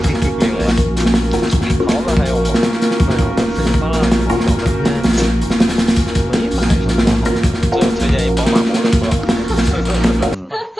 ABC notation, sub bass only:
X:1
M:4/4
L:1/16
Q:1/4=162
K:Ebm
V:1 name="Sub bass" clef=bass
E,,,3 E,,,3 B,,,8 A,,, z | E,,,3 E,,,3 B,,,4 A,,, z4 z | E,,,3 E,,,3 B,,,8 A,,, z | E,,,3 E,,,3 B,,,4 E,,,6 |
E,,,3 E,,,3 B,,,8 A,,, z | E,,,3 E,,,3 B,,,4 A,,, z4 z | E,,,3 E,,,3 B,,,8 A,,, z |]